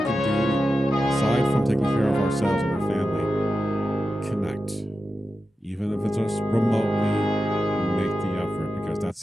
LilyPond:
<<
  \new Staff \with { instrumentName = "Trumpet section" } { \time 3/4 \key aes \major \tempo 4 = 58 des''4 aes'4 \tuplet 3/2 { aes'8 f'8 bes'8 } | aes'2 r4 | aes'2. | }
  \new Staff \with { instrumentName = "French horn section" } { \clef bass \time 3/4 \key aes \major des'4 aes4 \tuplet 3/2 { aes8 f8 bes8 } | aes2 r4 | aes2. | }
  \new Staff \with { instrumentName = "Trombone section" } { \clef bass \time 3/4 \key aes \major <des f>4 <des f>4 <des f>4 | <c ees>2~ <c ees>8 r8 | <c ees>2. | }
  \new Staff \with { instrumentName = "Tuba" } { \clef bass \time 3/4 \key aes \major des,2. | aes,,2~ aes,,8 r8 | aes,,2. | }
>>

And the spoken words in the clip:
can do aside from taking care of ourselves and our family connect, even if it's just remotely. Make the effort because that's